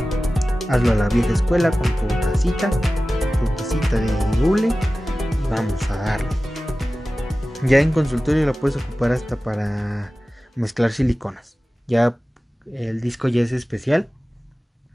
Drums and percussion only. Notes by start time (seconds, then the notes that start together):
0.11 open hi-hat
0.24 closed hi-hat, cabasa
0.36 kick, closed hi-hat, cabasa
0.49 cross-stick, closed hi-hat, cabasa
0.61 open hi-hat
0.73 closed hi-hat, cabasa
0.86 kick, clap, closed hi-hat, cabasa
0.98 closed hi-hat, cabasa
1.10 open hi-hat
1.23 closed hi-hat, cabasa
1.35 kick, cross-stick, closed hi-hat, cabasa
1.47 closed hi-hat, cabasa
1.60 mid tom, open hi-hat
1.73 closed hi-hat, cabasa
1.85 kick, clap, closed hi-hat, cabasa
1.97 closed hi-hat, cabasa
2.10 mid tom, open hi-hat
2.22 cross-stick, closed hi-hat, cabasa
2.34 kick, closed hi-hat, cabasa
2.47 closed hi-hat, cabasa
2.59 clap, open hi-hat
2.72 closed hi-hat, mid tom, cabasa
2.84 kick, clap, closed hi-hat, cabasa
2.96 closed hi-hat, cabasa
3.09 cross-stick, open hi-hat
3.21 closed hi-hat, cabasa
3.34 kick, closed hi-hat, cabasa
3.46 closed hi-hat, mid tom, cabasa
3.58 open hi-hat
3.71 closed hi-hat, cabasa
3.83 kick, clap, closed hi-hat, cabasa
3.96 cross-stick, closed hi-hat, mid tom, cabasa
4.08 open hi-hat
4.20 closed hi-hat, cabasa
4.33 kick, closed hi-hat, ride, cabasa
4.45 closed hi-hat, cabasa
4.58 open hi-hat
4.70 closed hi-hat, cabasa
4.82 kick, clap, closed hi-hat, ride, cabasa
4.95 cross-stick, closed hi-hat, cabasa
5.07 open hi-hat
5.19 closed hi-hat, cabasa
5.32 kick, closed hi-hat, ride, cabasa
5.44 closed hi-hat, cabasa
5.57 mid tom, open hi-hat
5.69 closed hi-hat, cabasa
5.82 kick, cross-stick, clap, closed hi-hat, ride, cabasa
5.93 closed hi-hat, cabasa
6.06 mid tom, open hi-hat
6.18 closed hi-hat, cabasa
6.31 kick, closed hi-hat, ride, cabasa
6.44 closed hi-hat, cabasa
6.56 clap, open hi-hat
6.68 cross-stick, closed hi-hat, mid tom, cabasa
6.81 kick, clap, closed hi-hat, ride, cabasa
6.93 closed hi-hat, cabasa
7.06 open hi-hat
7.18 closed hi-hat, cabasa
7.30 kick, closed hi-hat, ride, cabasa
7.43 closed hi-hat, mid tom, cabasa
7.55 cross-stick, open hi-hat
7.67 closed hi-hat, cabasa
7.80 kick, clap, closed hi-hat, ride, cabasa
7.92 closed hi-hat, mid tom, cabasa
8.05 open hi-hat
8.17 closed hi-hat, cabasa
8.30 kick, closed hi-hat, ride, cabasa
8.42 cross-stick, closed hi-hat, cabasa
8.54 open hi-hat
8.67 closed hi-hat, cabasa
8.79 kick, clap, closed hi-hat, ride, cabasa
8.91 closed hi-hat, cabasa
9.04 open hi-hat
9.16 closed hi-hat, cabasa
9.29 kick, cross-stick, closed hi-hat, ride, cabasa
9.41 closed hi-hat, cabasa
9.53 mid tom, open hi-hat
9.66 closed hi-hat, cabasa
9.78 kick, clap, closed hi-hat, ride, cabasa
9.91 closed hi-hat, cabasa
10.03 mid tom, open hi-hat
10.15 cross-stick, closed hi-hat, cabasa
10.28 kick, closed hi-hat, ride, cabasa
10.40 closed hi-hat, cabasa
10.53 clap, open hi-hat
10.64 closed hi-hat, mid tom, cabasa
10.77 kick, clap, closed hi-hat, ride, cabasa
10.90 closed hi-hat, cabasa
11.02 cross-stick, open hi-hat
11.14 closed hi-hat, cabasa
11.27 kick, closed hi-hat, ride, cabasa
11.39 closed hi-hat, mid tom, cabasa
11.52 open hi-hat
11.64 closed hi-hat, cabasa
11.77 kick, clap, closed hi-hat, ride, cabasa
11.89 cross-stick, closed hi-hat, mid tom, cabasa
12.01 open hi-hat
12.14 closed hi-hat, cabasa